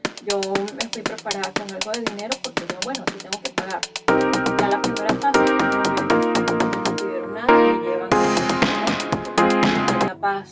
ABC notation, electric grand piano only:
X:1
M:4/4
L:1/16
Q:1/4=119
K:Fm
V:1 name="Electric grand piano"
z16 | z16 | [CEGB]8- [CEGB]2 [CEGB]6 | [B,EFB]8- [B,EFB]2 z [B,EFB]2 z3 |
[A,CFA]8- [A,CFA]2 [A,CFA]6 |]